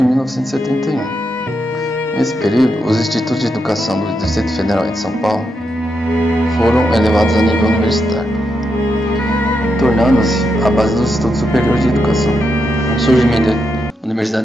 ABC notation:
X:1
M:6/8
L:1/8
Q:3/8=44
K:G#m
V:1 name="Cello"
z G B A2 G | D2 E D3 | z G B A2 G | z G B A2 G |
z ^E G =G2 E |]
V:2 name="Cello"
z2 D z2 D | z2 B, z2 B, | B,3 A,3 | G,3 F,3 |
^E,3 A,3 |]
V:3 name="Cello"
G,3 D,3- | D,3 B, G, A, | B,3 G,3 | A,6 |
G,3 A,3 |]
V:4 name="Cello" clef=bass
B,,3 B,,3 | G,,3 D,,3 | E,,6 | C,,6 |
=D,,6 |]